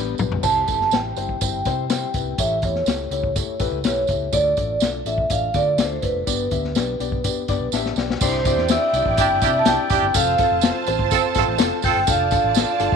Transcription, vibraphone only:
0.44 0.94 A5 loud
0.94 1.41 G5 medium
1.42 2.42 G5 medium
2.39 2.50 E5 medium
2.65 3.57 C#5 medium
3.85 4.35 C#5 medium
4.34 4.79 D5 loud
5.07 5.18 E5 loud
5.31 5.56 F5 loud
5.55 5.80 D5 medium
5.78 6.03 C5 medium
6.02 7.68 B4 medium
8.22 8.67 C5 loud
8.71 9.20 E5 medium
9.20 9.44 G5 loud
9.43 9.60 E5 loud
9.59 9.66 A5 medium
9.68 10.17 G5 loud
10.17 10.65 F5 loud
10.66 11.33 C5 medium
11.85 12.09 G5 loud
12.10 12.96 F5 loud

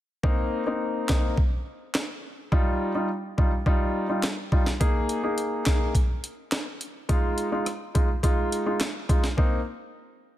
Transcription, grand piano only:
0.23 0.63 A#3 medium
0.23 0.63 C4 medium
0.23 0.63 D#4 loud
0.66 1.06 A#3 medium
0.66 1.06 C4 medium
0.66 1.06 D#4 medium
1.09 1.35 A#3 medium
1.09 1.36 C4 medium
1.09 1.36 D#4 medium
2.52 2.91 G3 medium
2.52 2.92 D#4 medium
2.52 2.92 F4 loud
2.95 3.07 G3 medium
2.95 3.08 D#4 medium
2.95 3.08 F4 medium
3.38 3.50 G3 medium
3.38 3.50 D#4 medium
3.38 3.51 F4 medium
3.66 4.06 G3 medium
3.66 4.06 D#4 medium
3.66 4.06 F4 loud
4.09 4.22 G3 medium
4.09 4.22 D#4 medium
4.09 4.22 F4 medium
4.52 4.65 G3 medium
4.52 4.65 D#4 medium
4.52 4.65 F4 medium
4.80 5.20 A#3 medium
4.80 5.20 D#4 medium
4.80 5.20 G#4 loud
5.23 5.63 A#3 medium
5.23 5.63 D#4 medium
5.23 5.63 G#4 medium
5.66 5.92 A#3 medium
5.66 5.93 D#4 medium
5.66 5.93 G#4 medium
7.09 7.48 G#3 medium
7.09 7.49 D#4 medium
7.09 7.49 F4 loud
7.52 7.64 G#3 medium
7.52 7.65 D#4 medium
7.52 7.65 F4 medium
7.95 8.07 G#3 medium
7.95 8.07 D#4 medium
7.95 8.08 F4 medium
8.23 8.63 G#3 medium
8.23 8.63 D#4 medium
8.23 8.63 F4 loud
8.66 8.79 G#3 medium
8.66 8.79 D#4 medium
8.66 8.79 F4 medium
9.09 9.22 G#3 medium
9.09 9.22 D#4 medium
9.09 9.22 F4 medium
9.37 9.59 A#3 medium
9.37 9.59 C4 medium
9.37 9.59 D#4 medium

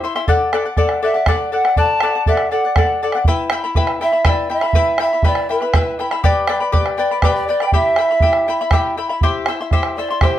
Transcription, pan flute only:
1.04 1.30 E5 medium
1.29 1.52 D5 medium
1.53 1.76 F#5 loud
1.78 2.24 A5 loud
2.28 2.52 E5 medium
2.50 3.07 F#5 medium
4.03 4.28 E5 medium
4.27 4.51 D5 medium
4.52 4.97 E5 loud
5.02 5.28 E5 medium
5.27 5.52 D5 medium
5.50 6.06 B4 medium
6.97 7.21 D5 medium
7.22 7.36 B4 medium
7.34 7.47 D5 medium
7.47 7.67 D5 medium
7.65 7.74 G5 medium
7.73 8.72 E5 loud
9.97 10.23 D5 medium
10.22 10.38 C5 medium

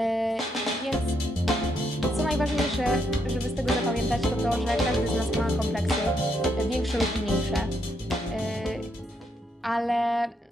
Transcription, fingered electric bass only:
0.93 1.25 D2 loud
1.36 1.45 F2 medium
1.63 1.72 D2 loud
1.75 2.04 D3 loud
2.03 2.23 C2 loud
2.31 2.51 C2 medium
2.86 3.06 G1 loud
3.14 3.45 G1 medium
3.56 3.65 A1 medium
3.96 4.17 G1 medium
4.24 4.52 A1 loud
4.52 4.72 C2 medium
4.79 5.08 A1 medium
5.08 5.28 C#2 medium
5.34 5.66 D2 loud
5.78 5.87 F2 medium
6.06 6.14 D2 medium
6.18 6.38 D3 medium
6.45 6.65 C2 loud
6.74 6.94 C2 medium
7.29 7.49 G1 loud
7.56 7.88 G1 medium
8.00 8.08 A1 medium
8.27 8.35 G1 medium
8.39 8.59 G2 medium
8.66 8.87 A1 loud
8.94 9.14 G1 medium
9.21 9.42 C2 medium
9.48 9.69 B1 medium

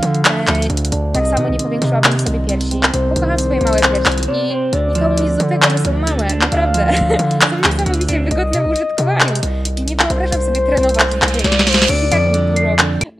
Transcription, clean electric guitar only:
0.00 0.24 D3 medium
0.00 0.70 F3 medium
0.00 0.25 D4 medium
0.25 0.69 D3 medium
0.70 1.15 D3 medium
0.92 1.15 D4 medium
1.15 1.58 C3 loud
1.37 2.49 D#3 medium
1.59 2.03 C3 medium
2.04 2.48 C3 medium
2.49 2.92 C3 medium
2.71 3.83 C4 medium
2.94 3.37 C3 medium
3.16 4.28 D#3 medium
3.38 3.82 C3 medium
3.83 4.27 C3 medium
4.28 4.73 C3 medium
4.50 4.73 C4 medium
4.73 5.16 D3 medium
4.95 6.07 F3 medium
5.18 5.61 D3 medium
5.62 6.06 D3 medium
6.07 6.51 D3 medium
6.30 7.41 D4 medium
6.52 6.96 D3 medium
6.74 7.86 F3 medium
6.97 7.40 D3 medium
7.42 7.85 D3 medium
7.86 8.31 D3 medium
8.09 8.31 D4 medium
11.89 12.33 D3 medium
12.12 13.04 F3 medium
12.34 12.78 D3 medium
12.79 13.04 D3 medium

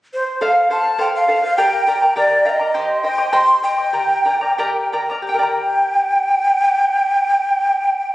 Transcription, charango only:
0.41 0.69 A4 medium
0.41 0.70 C5 medium
0.41 0.70 F5 medium
0.70 0.85 A4 soft
0.70 0.83 C5 medium
0.70 0.82 F5 medium
0.84 0.98 C5 soft
0.84 0.98 F5 soft
0.98 1.27 A4 medium
0.98 1.28 C5 medium
0.98 1.28 F5 medium
1.28 1.43 A4 medium
1.28 1.42 C5 medium
1.28 1.41 F5 medium
1.42 1.57 C5 soft
1.42 1.57 F5 soft
1.58 1.87 G4 medium
1.58 1.86 A#4 medium
1.58 1.87 D5 medium
1.58 1.85 G5 medium
1.58 1.87 A#5 medium
1.87 2.02 A#4 medium
1.87 2.01 D5 medium
1.87 2.01 G5 medium
1.87 2.00 A#5 medium
2.02 2.15 A#4 soft
2.02 2.16 D5 soft
2.02 2.16 A#5 soft
2.16 2.45 G4 medium
2.16 2.44 A#4 medium
2.16 2.45 D5 medium
2.16 2.44 G5 medium
2.16 2.45 A#5 medium
2.45 2.60 A#4 medium
2.45 2.59 D5 medium
2.45 2.60 G5 medium
2.45 2.58 A#5 medium
2.59 2.74 A#4 soft
2.59 2.74 D5 soft
2.59 2.74 A#5 soft
2.74 3.04 G4 medium
2.74 3.03 C5 medium
2.74 3.03 D#5 medium
2.74 3.02 G5 medium
2.74 3.03 C6 medium
3.03 3.18 C5 soft
3.03 3.18 D#5 medium
3.03 3.18 G5 medium
3.03 3.17 C6 medium
3.18 3.32 C5 soft
3.18 3.32 D#5 soft
3.18 3.32 C6 soft
3.32 3.63 G4 medium
3.32 3.62 C5 medium
3.32 3.62 D#5 medium
3.32 3.61 G5 medium
3.32 3.63 C6 medium
3.63 3.78 C5 medium
3.63 3.77 D#5 medium
3.63 3.78 G5 medium
3.63 3.77 C6 medium
3.78 3.93 C5 soft
3.78 3.93 D#5 soft
3.78 3.93 C6 soft
3.93 4.25 G4 medium
3.93 4.24 A#4 medium
3.93 4.24 D5 medium
3.93 4.23 G5 medium
3.93 4.25 A#5 medium
4.25 4.41 A#4 medium
4.25 4.41 D5 medium
4.25 4.42 G5 medium
4.25 4.40 A#5 medium
4.41 4.57 A#4 soft
4.41 4.58 D5 soft
4.41 4.58 A#5 soft
4.58 4.93 G4 medium
4.58 4.92 A#4 medium
4.58 4.92 D5 medium
4.58 4.91 G5 medium
4.58 4.92 A#5 medium
4.92 5.10 A#4 medium
4.92 5.09 D5 medium
4.92 5.10 G5 medium
4.92 5.08 A#5 medium
5.10 5.29 A#4 soft
5.10 5.29 D5 soft
5.10 5.28 A#5 medium
5.22 8.15 G4 medium
5.29 8.15 G5 medium
5.34 8.15 A#4 medium
5.39 8.15 D5 medium
5.43 8.15 A#5 medium

